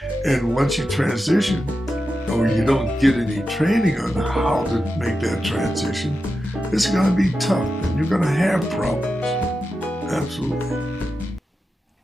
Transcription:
Already playing: G1 D5
0.09 C5, high bongo, high conga, short guiro, maracas
0.28 B3 F#4 A4 B4, high bongo, high conga, long guiro, maracas
0.48 B3 F#4 A4, high conga, maracas
0.68 high bongo, high conga, short guiro, maracas
0.77 B3 F#4 A4
0.88 G2, high bongo, high conga, short guiro, maracas
1.08 low bongo, high conga, long guiro, maracas
1.27 B3 F#4 A4 D5, low bongo, high conga, maracas
1.48 C2 F#5, low bongo, high conga, short guiro, maracas
1.67 B3 F#4 A4 A5, low bongo, high conga, short guiro, maracas
1.87 D4 E4 B4, high bongo, long guiro, maracas
2.07 D4 E4 B4, high conga, maracas
2.28 G3 D5, high bongo, high conga, short guiro, maracas
2.37 D4 E4 B4
2.47 C2 E3 C5, low conga, short guiro, maracas
2.57 D4 E4 G4
2.67 G3 D5, high bongo, high conga, long guiro, maracas
2.86 G3 E5, high conga, maracas
3.06 G1, high bongo, low bongo, high conga, short guiro, maracas
3.26 high conga, short guiro, maracas
3.36 D4 E4 B4
3.46 A#3 G5, high bongo, high conga, long guiro, maracas
3.65 A#3 F4 A4, high bongo, high conga, maracas
3.86 high bongo, high conga, short guiro, maracas
4.06 C2, high bongo, high conga, short guiro, maracas
4.16 A#3 F4 A4
4.26 high bongo, high conga, long guiro, maracas
4.35 A#3 D4 E4 A4
4.45 E2 A5, high bongo, high conga, maracas
4.65 F2 G5, high bongo, low bongo, high conga, short guiro, maracas
4.85 E5, high conga, short guiro, maracas
5.05 A3 D4 G4, high bongo, high conga, long guiro, maracas
5.24 A3 D4 G4, high conga, maracas
5.44 high bongo, high conga, short guiro, maracas
5.55 A3 D4 G4
5.65 F2, low conga, short guiro, maracas
5.75 A3 D4 G4
5.84 high bongo, high conga, long guiro, maracas
6.04 high conga, maracas
6.23 B1, high bongo, low bongo, high conga, short guiro, maracas
6.44 high conga, short guiro, maracas
6.54 A3 D4 G4
6.63 high bongo, high conga, long guiro, maracas
6.83 A3 C#4 D#4 G#4, high bongo, high conga, maracas
7.03 high bongo, high conga, short guiro, maracas
7.23 B2, high bongo, high conga, short guiro, maracas
7.33 A3 C#4 D#4 G#4
7.42 high bongo, high conga, long guiro, maracas
7.53 A3 C#4 D#4 G#4
7.62 F#2, high bongo, high conga, maracas
7.82 E2, high bongo, low bongo, high conga, short guiro, maracas
8.03 high conga, short guiro, maracas
8.22 G#3 D#4 F#4, high bongo, high conga, long guiro, maracas
8.42 G#3 D#4 F#4, high conga, maracas
8.62 G#3 D#5, high bongo, high conga, short guiro, maracas
8.72 G#3 D#4 G#4
8.82 B1 E3 C#5, low conga, short guiro, maracas
8.92 G#3 D#4 F#4
9.02 G#3 D#5, high bongo, high conga, long guiro, maracas
9.22 B3 F#5, high conga, maracas
9.41 E2, high bongo, low bongo, high conga, short guiro, maracas
9.61 high conga, short guiro, maracas
9.71 G#3 D#4 F#4
9.81 B3 G#5, high bongo, high conga, long guiro, maracas
10.01 B3 D4 G#4, high bongo, high conga, maracas
10.20 high bongo, high conga, short guiro, maracas
10.41 B1, high bongo, high conga, short guiro, maracas
10.51 B3 D4 G#4
10.60 high bongo, high conga, long guiro, maracas
10.70 B3 D4 B4
10.80 high bongo, high conga, maracas
11.00 A1, high bongo, low bongo, high conga, short guiro, maracas
11.20 high conga, short guiro, maracas

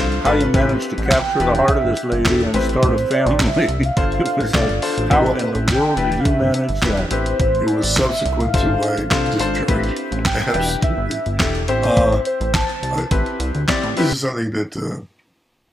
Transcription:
Already playing: C2 D4 F4 A4 C5 F5
0.12 closed hi-hat
0.25 G#1 D4 F4 A4 B4, closed hi-hat
0.41 closed hi-hat
0.54 A1 B3 E4 G4 B4, kick, closed hi-hat
0.60 C4
0.69 closed hi-hat
0.82 closed hi-hat
0.98 A1, closed hi-hat
1.06 F#5
1.11 G5, kick, snare, clap, closed hi-hat
1.40 E1 D4 E4 G4 B4, closed hi-hat
1.55 closed hi-hat
1.68 E5, kick, closed hi-hat
1.84 G1
1.97 closed hi-hat
2.12 G1, closed hi-hat
2.25 E1 D4 E4 G4 A4, kick, snare, clap, closed hi-hat
2.41 closed hi-hat
2.54 A1 C4 E4 G4 B4 C5, closed hi-hat
2.69 closed hi-hat
2.83 A1 C5, kick, closed hi-hat
2.98 closed hi-hat
3.11 D5, closed hi-hat
3.26 A1, closed hi-hat
3.40 E5, kick, snare, clap, closed hi-hat
3.55 closed hi-hat
3.68 C2, closed hi-hat
3.83 F5, closed hi-hat
3.96 G1 D4 F4 A4 C5, kick, closed hi-hat
4.12 closed hi-hat
4.26 closed hi-hat
4.40 A1, closed hi-hat
4.53 C2 D4 F4 A4 D5, kick, snare, clap, closed hi-hat
4.69 G1, closed hi-hat
4.82 D4 F4 A4 C5, open hi-hat
4.98 A1, closed hi-hat
5.11 A1 C4 E4 G4 B4, kick, closed hi-hat
5.26 closed hi-hat
5.39 closed hi-hat
5.55 A1, closed hi-hat
5.68 G5, kick, snare, clap, closed hi-hat
5.97 E1 D4 E4 G4 B4, closed hi-hat
6.12 closed hi-hat
6.20 F5
6.25 E5, kick, closed hi-hat
6.40 G1
6.54 closed hi-hat
6.69 G1, closed hi-hat
6.82 E1 D4 E4 G4 B4, kick, snare, clap, closed hi-hat
6.97 closed hi-hat
7.11 A1 C4 E4 G4 B4 C5, closed hi-hat
7.26 closed hi-hat
7.40 A1 C5, kick, closed hi-hat
7.55 closed hi-hat
7.68 D5, closed hi-hat
7.83 A1, closed hi-hat
7.97 E5, kick, snare, clap, closed hi-hat
8.25 C2, closed hi-hat
8.40 F5, closed hi-hat
8.54 G1 D4 F4 A4 C5, kick, closed hi-hat
8.83 closed hi-hat
8.97 A1, closed hi-hat
9.11 C2 D4 F4 A4 C5, kick, snare, clap, closed hi-hat
9.26 closed hi-hat
9.39 G#1 D4 F4 A4 C5, closed hi-hat
9.55 closed hi-hat
9.68 A1 C4 E4 G4 B4, kick, closed hi-hat
9.84 closed hi-hat
9.96 closed hi-hat
10.12 A1, closed hi-hat
10.25 G5, kick, snare, clap, closed hi-hat
10.54 E1 D4 E4 G4 B4, closed hi-hat
10.69 closed hi-hat
10.82 E5, kick, closed hi-hat
10.97 G1
11.11 closed hi-hat
11.26 G1, closed hi-hat
11.39 E1 D4 E4 G4 A4, kick, snare, clap, closed hi-hat
11.55 closed hi-hat
11.68 A1 C4 E4 G4 C5, closed hi-hat
11.83 closed hi-hat
11.97 A1, kick, closed hi-hat
12.12 closed hi-hat
12.25 C5, closed hi-hat
12.41 A1, closed hi-hat
12.54 A5, kick, snare, clap, closed hi-hat
12.69 closed hi-hat
12.83 C2, closed hi-hat
12.98 closed hi-hat
13.11 A1 C4 E4 G4 B4, kick, closed hi-hat
13.26 closed hi-hat
13.40 C2, closed hi-hat
13.55 D2, closed hi-hat
13.68 C4 E4 G4 D5, kick, snare, clap, closed hi-hat
13.84 A2, closed hi-hat
13.97 C4 E4 G4 B4, open hi-hat

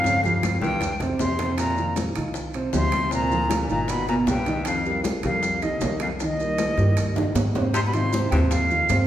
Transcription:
Already playing: F2 G2 F5
0.04 C#3 C#4 C#5, high bongo, high conga, maracas
0.21 F2 F3 F4 G4 F5, high bongo, high conga, maracas
0.43 high bongo, high conga, high timbale, low timbale, maracas
0.61 C2 G2 E3 E4 G4 G5, high bongo, high conga, maracas
0.81 high bongo, low conga, high timbale, maracas
1.00 C3 C4 C5, high bongo, low conga, high timbale, maracas
1.19 F2 C3 C6, high bongo, low bongo, low timbale, maracas
1.39 C3 C4 C5, low conga, high timbale, maracas
1.57 A#2 A#5, high bongo, high conga, high timbale, maracas
1.77 D#3 D#4 F4, high conga, maracas
1.96 high bongo, high conga, high timbale, low timbale, maracas
2.16 C2 D#3 D#4 F4, high conga, high timbale, maracas
2.34 high bongo, high conga, maracas
2.54 C3 C4 C5, high conga, high timbale, maracas
2.73 D2 C3 F3 D#4 F4 C6, high bongo, low bongo, high conga, low timbale, maracas
2.92 high conga, high timbale, maracas
3.11 A#2 C3 C4 C5 A#5, high bongo, high conga, maracas
3.31 F3 F4 G#4, high bongo, high conga, maracas
3.50 high bongo, high conga, high timbale, low timbale, maracas
3.69 G1 A#2 D#3 D#4 F4 A#5, high bongo, high conga, maracas
3.88 B2 B5, high bongo, high conga, high timbale, maracas
4.07 A#2 B2 B3 B4 A#5, high bongo, high conga, high timbale, maracas
4.27 C2 G2 G5, high bongo, low bongo, high conga, low timbale, maracas
4.46 D#3 D#4 D#5, high conga, high timbale, maracas
4.65 F2 F5, high bongo, high conga, high timbale, maracas
4.85 G3 G4 A#4, high conga, maracas
5.04 high bongo, high conga, high timbale, low timbale, maracas
5.23 C2 F2 G3 G4 A#4 F5, high conga, high timbale, maracas
5.43 high bongo, high conga, maracas
5.62 D#2 D#3 D#4 D#5, high conga, high timbale, maracas
5.81 C2 G3 G4 A#4, high bongo, low bongo, high conga, low timbale, maracas
6.00 F2 F5, high timbale, maracas
6.20 D#2 D#3 D#4 D#5, high bongo, high conga, maracas
6.40 G3 G4 A#4, high bongo, high conga, maracas
6.58 high bongo, high conga, high timbale, low timbale, maracas
6.77 G2 G3 G4 A#4, high bongo, maracas
6.97 high conga, high timbale, maracas
7.16 D#3 D#4 D#5, low bongo, low conga, high timbale, maracas
7.35 G#2, low bongo, low timbale, maracas
7.55 C3 C4 C5, low bongo, low conga, low timbale, maracas
7.73 C3 C6, high bongo, high conga, high timbale, maracas
7.86 B2 B5
7.93 C3 D#3 D#4 F4 C6, high conga, high timbale, maracas
8.13 C3 C4 C5, high bongo, high conga, maracas
8.31 D#2 G2 C3 C4 C5 G5, high bongo, high conga, low conga, high timbale, maracas
8.49 F2 F5, high bongo, high conga, high timbale, maracas
8.70 D#3 D#4 F4, high bongo, high conga, maracas
8.89 G2 C3 C4 C5, high bongo, low bongo, high conga, high timbale, low timbale, maracas

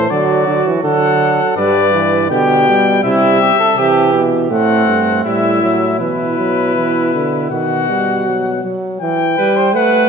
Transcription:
Already playing: C5
0.09 D3 F#3 F#4 D5
0.47 D3
0.66 E3
0.83 D3 F#3 A4 F#5
1.56 G2 G3 B4 D5
1.94 E3
2.30 B2 D3 G4 G5
2.68 G3
3.04 C3 G3 E4 E5
3.41 G4
3.59 A4
3.77 C3 E3 G4
4.14 B2
4.51 A2 A3 C4 F#5
4.87 G2
5.24 A2 G3 E4 E5
5.62 F#3
5.99 B2 E3 E4 B4
6.38 F#3
6.76 E3
7.14 D3
7.50 B2 D#3 F#4 F#5
7.89 G3
8.26 F#3
8.64 F#3
9.01 E3 G5
9.37 G3 B4
9.57 C5
9.75 A3 B4 F#5

